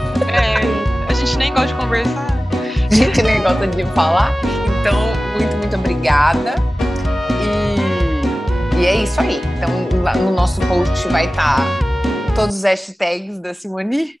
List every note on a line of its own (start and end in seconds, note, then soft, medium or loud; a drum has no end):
0.00 0.83 A#3 medium
0.00 0.83 C#4 medium
0.00 0.82 F#4 loud
0.00 1.08 C#5 medium
0.00 0.18 D#5 loud
0.00 10.58 F#5 medium
0.00 1.08 A#5 medium
0.00 low conga medium
0.04 snare soft
0.13 0.40 F#2 loud
0.13 0.45 A#3 medium
0.13 0.45 C#4 medium
0.13 0.45 F#4 medium
0.13 0.46 C#5 medium
0.13 snare loud
0.13 ride medium
0.17 0.63 C#5 medium
0.38 0.74 C#2 medium
0.38 kick loud
0.38 ride medium
0.38 muted conga medium
0.38 low conga medium
0.60 0.81 G#2 medium
0.60 0.92 A#3 medium
0.60 0.93 C#4 medium
0.60 0.74 C#4 loud
0.60 0.93 F#4 medium
0.60 0.75 F#4 medium
0.60 0.93 A#4 medium
0.60 0.75 A#4 loud
0.60 snare loud
0.60 ride medium
0.60 high conga medium
0.65 1.08 C#5 medium
0.85 1.04 F#1 medium
0.85 1.05 A#2 medium
0.85 kick loud
0.85 ride medium
0.85 high conga medium
1.08 1.45 B1 medium
1.08 1.77 B2 medium
1.08 1.44 B2 medium
1.08 2.73 F#3 medium
1.08 1.40 B3 loud
1.08 2.73 B3 medium
1.08 1.40 D#4 loud
1.08 2.73 D#4 loud
1.08 1.41 F#4 medium
1.08 1.41 B4 loud
1.08 2.99 D#5 medium
1.08 2.99 B5 medium
1.08 kick loud
1.08 snare loud
1.08 ride medium
1.13 1.39 B4 medium
1.33 kick medium
1.33 ride medium
1.33 muted conga medium
1.37 2.31 F#4 medium
1.55 1.75 D#2 medium
1.55 1.87 B3 medium
1.55 1.87 D#4 medium
1.55 1.88 F#4 medium
1.55 1.70 F#4 medium
1.55 1.88 B4 medium
1.55 1.71 B4 loud
1.55 snare loud
1.55 ride loud
1.55 high conga medium
1.60 1.71 D#5 loud
1.80 1.99 B1 loud
1.80 ride medium
1.80 muted conga soft
1.80 low conga medium
1.93 snare soft
2.04 2.22 B2 loud
2.04 2.35 B3 loud
2.04 2.36 D#4 medium
2.04 2.36 F#4 medium
2.04 2.36 B4 loud
2.04 snare loud
2.04 ride medium
2.04 low conga medium
2.28 2.56 F#2 medium
2.28 kick medium
2.28 ride medium
2.28 muted conga medium
2.50 2.83 B3 loud
2.50 2.83 D#4 medium
2.50 2.83 F#4 medium
2.50 2.65 F#4 medium
2.50 2.84 B4 loud
2.50 2.65 B4 medium
2.50 snare loud
2.50 ride medium
2.50 high conga medium
2.55 2.66 D#5 loud
2.76 2.85 B1 loud
2.76 kick medium
2.76 ride medium
2.76 high conga medium
2.87 2.97 F1 medium
2.99 3.36 F#1 loud
2.99 3.34 F#2 loud
2.99 3.31 A#3 loud
2.99 4.63 A#3 medium
2.99 4.63 C#4 medium
2.99 3.31 C#4 loud
2.99 4.63 F#4 loud
2.99 3.31 F#4 loud
2.99 3.32 A#4 loud
2.99 4.89 C#5 medium
2.99 4.89 A#5 medium
2.99 kick loud
2.99 snare loud
2.99 ride medium
3.24 3.69 D#5 loud
3.24 kick loud
3.24 ride medium
3.24 muted conga medium
3.46 3.65 A#1 loud
3.46 3.78 A#3 medium
3.46 3.78 C#4 medium
3.46 3.60 C#4 medium
3.46 3.79 F#4 medium
3.46 3.61 F#4 medium
3.46 3.79 A#4 medium
3.46 3.61 A#4 medium
3.46 snare loud
3.46 ride medium
3.46 high conga medium
3.71 3.89 F#1 medium
3.71 ride medium
3.71 muted conga soft
3.82 snare soft
3.82 low conga medium
3.89 3.98 D#5 medium
3.94 4.13 F#2 loud
3.94 4.26 A#3 medium
3.94 4.26 C#4 medium
3.94 4.27 F#4 medium
3.94 4.27 A#4 medium
3.94 4.45 C#5 loud
3.94 snare loud
3.94 ride medium
4.20 4.37 C#2 medium
4.20 kick medium
4.20 ride medium
4.20 muted conga medium
4.20 low conga medium
4.41 4.61 F#1 loud
4.41 4.62 G#2 medium
4.41 4.73 A#3 medium
4.41 4.74 C#4 medium
4.41 4.56 C#4 medium
4.41 4.74 F#4 medium
4.41 4.56 F#4 medium
4.41 4.74 A#4 medium
4.41 4.70 A#4 loud
4.41 4.57 A#4 medium
4.41 snare loud
4.41 ride medium
4.41 high conga medium
4.67 4.85 G#1 medium
4.67 4.86 A#2 medium
4.67 4.91 C#5 loud
4.67 kick loud
4.67 ride medium
4.67 high conga medium
4.90 5.27 B1 loud
4.90 5.58 B2 medium
4.90 5.25 B2 loud
4.90 5.22 B3 loud
4.90 6.54 B3 medium
4.90 5.22 D#4 medium
4.90 6.54 D#4 medium
4.90 5.22 F#4 medium
4.90 6.54 G#4 loud
4.90 5.82 B4 loud
4.90 5.23 B4 loud
4.90 6.79 D#5 medium
4.90 6.79 B5 medium
4.90 kick loud
4.90 snare loud
4.90 ride medium
5.14 kick medium
5.14 ride medium
5.14 muted conga medium
5.37 5.56 D#2 medium
5.37 5.69 B3 medium
5.37 5.69 D#4 medium
5.37 5.70 F#4 medium
5.37 5.51 F#4 medium
5.37 5.70 B4 medium
5.37 5.52 B4 loud
5.37 5.52 D#5 loud
5.37 snare loud
5.37 ride medium
5.37 high conga medium
5.61 5.80 B1 medium
5.61 5.84 C#5 medium
5.61 ride medium
5.61 muted conga soft
5.61 low conga medium
5.75 snare soft
5.84 6.04 B2 loud
5.84 6.16 B3 medium
5.84 6.16 D#4 medium
5.84 6.17 F#4 medium
5.84 6.17 B4 loud
5.84 6.08 D#5 medium
5.84 kick loud
5.84 snare loud
5.84 ride medium
5.84 low conga medium
6.09 6.36 F#1 medium
6.09 6.32 F#5 medium
6.09 kick medium
6.09 ride medium
6.09 muted conga medium
6.32 6.64 B3 medium
6.32 6.64 D#4 medium
6.32 6.65 F#4 medium
6.32 6.46 F#4 medium
6.32 6.65 B4 medium
6.32 6.47 B4 medium
6.32 6.56 A#5 medium
6.32 snare loud
6.32 ride medium
6.32 high conga medium
6.37 6.47 D#5 medium
6.56 6.66 A#1 loud
6.56 6.80 B5 medium
6.56 kick loud
6.56 ride medium
6.56 high conga medium
6.70 6.78 F1 medium
6.79 7.17 F#1 loud
6.79 7.15 F#2 medium
6.79 7.11 A#3 loud
6.79 7.12 C#4 loud
6.79 8.45 C#4 medium
6.79 7.12 F#4 loud
6.79 8.45 F#4 medium
6.79 7.12 A#4 loud
6.79 8.45 A#4 loud
6.79 8.70 C#5 medium
6.79 8.70 A#5 medium
6.79 kick loud
6.79 snare loud
6.79 ride medium
7.05 7.73 D#5 loud
7.05 kick medium
7.05 ride medium
7.05 muted conga medium
7.28 7.47 A#1 loud
7.28 7.60 A#3 medium
7.28 7.60 C#4 medium
7.28 7.41 C#4 medium
7.28 7.60 F#4 medium
7.28 7.42 F#4 loud
7.28 7.61 A#4 medium
7.28 7.42 A#4 loud
7.28 snare loud
7.28 ride medium
7.28 high conga medium
7.53 7.70 F#1 medium
7.53 ride medium
7.53 muted conga soft
7.65 low conga medium
7.76 7.94 F#2 loud
7.76 8.08 A#3 medium
7.76 8.08 C#4 medium
7.76 8.08 F#4 medium
7.76 8.09 A#4 medium
7.76 8.21 C#5 loud
7.76 snare loud
7.76 ride medium
8.00 8.27 C#2 medium
8.00 kick loud
8.00 ride medium
8.00 muted conga medium
8.00 low conga medium
8.22 8.43 G#2 medium
8.22 8.54 A#3 medium
8.22 8.55 C#4 medium
8.22 8.36 C#4 medium
8.22 8.55 F#4 medium
8.22 8.37 F#4 medium
8.22 8.55 A#4 medium
8.22 8.37 A#4 medium
8.22 8.52 A#4 medium
8.22 snare loud
8.22 ride medium
8.22 high conga medium
8.48 8.57 F#1 medium
8.48 8.67 A#2 medium
8.48 9.20 B4 medium
8.48 kick loud
8.48 ride medium
8.48 high conga medium
8.61 8.69 G#1 medium
8.71 9.28 B1 loud
8.71 9.05 B2 medium
8.71 9.39 B2 medium
8.71 9.02 B3 loud
8.71 10.35 B3 medium
8.71 10.35 D#4 loud
8.71 9.03 D#4 loud
8.71 9.03 F#4 loud
8.71 10.35 G#4 loud
8.71 9.03 B4 loud
8.71 10.61 D#5 medium
8.71 10.61 B5 medium
8.71 kick loud
8.71 snare loud
8.71 ride medium
8.71 muted conga soft
8.95 kick medium
8.95 ride medium
8.95 muted conga medium
9.18 9.50 B3 medium
9.18 9.50 D#4 medium
9.18 9.32 F#4 medium
9.18 9.51 F#4 medium
9.18 9.32 B4 loud
9.18 9.51 B4 loud
9.18 9.32 D#5 medium
9.18 snare loud
9.18 ride medium
9.18 high conga medium
9.43 9.52 D#2 loud
9.43 ride medium
9.43 muted conga soft
9.43 low conga medium
9.55 9.64 B1 medium
9.55 snare soft
9.66 9.84 B2 loud
9.66 9.98 B3 medium
9.66 9.98 D#4 medium
9.66 9.98 F#4 medium
9.66 9.99 G#4 loud
9.66 snare loud
9.66 ride medium
9.66 low conga medium
9.90 10.18 F#1 medium
9.90 10.14 D#5 medium
9.90 kick loud
9.90 ride medium
9.90 muted conga medium
10.14 10.46 B3 medium
10.14 10.46 D#4 medium
10.14 10.27 F#4 medium
10.14 10.46 F#4 medium
10.14 10.27 B4 medium
10.14 10.46 B4 medium
10.14 10.27 D#5 loud
10.14 10.37 F#5 medium
10.14 snare loud
10.14 ride medium
10.14 high conga medium
10.37 10.47 B1 medium
10.37 10.60 G#5 medium
10.37 kick loud
10.37 ride medium
10.37 high conga medium
10.50 10.59 F1 medium
10.60 10.98 F#1 loud
10.60 10.96 F#2 loud
10.60 10.92 A#3 loud
10.60 12.26 A#3 loud
10.60 10.92 C#4 loud
10.60 12.26 C#4 medium
10.60 10.93 F#4 loud
10.60 12.26 F#4 loud
10.60 10.93 A#4 loud
10.60 12.50 C#5 medium
10.60 12.50 A#5 medium
10.60 kick loud
10.60 snare loud
10.60 ride medium
10.60 muted conga soft
10.64 12.50 F#5 medium
10.80 10.88 D5 medium
10.85 11.34 D#5 loud
10.85 kick medium
10.85 ride medium
10.85 muted conga medium
11.07 11.27 A#1 medium
11.07 11.39 A#3 medium
11.07 11.39 C#4 medium
11.07 11.40 F#4 medium
11.07 11.40 A#4 medium
11.07 snare loud
11.07 ride medium
11.07 high conga medium
11.11 11.22 C#4 medium
11.11 11.23 F#4 medium
11.11 11.23 A#4 loud
11.33 11.51 F#1 medium
11.33 ride medium
11.33 muted conga soft
11.45 snare soft
11.45 low conga medium
11.56 11.75 F#2 loud
11.56 11.87 A#3 medium
11.56 11.88 C#4 medium
11.56 11.88 F#4 medium
11.56 11.88 A#4 medium
11.56 11.83 C#5 loud
11.56 snare loud
11.56 ride medium
11.81 12.08 C#2 medium
11.81 12.31 A#4 loud
11.81 kick loud
11.81 ride medium
11.81 muted conga medium
11.81 low conga medium
12.03 12.24 G#2 medium
12.03 12.35 A#3 medium
12.03 12.36 C#4 medium
12.03 12.17 C#4 medium
12.03 12.36 F#4 medium
12.03 12.18 F#4 medium
12.03 12.36 A#4 medium
12.03 12.18 A#4 loud
12.03 snare loud
12.03 ride medium
12.03 high conga medium
12.28 12.37 F#1 medium
12.28 12.47 A#2 medium
12.28 12.50 G#4 medium
12.28 kick loud
12.28 ride medium
12.28 high conga medium
12.40 12.49 A#1 medium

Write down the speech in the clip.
É, a gente nem gosta de conversar. Né? A gente nem gosta de falar. Então, muito, muito obrigada. E, e é isso aí. Então, no nosso post vai estar tá todos os hashtags da Simone.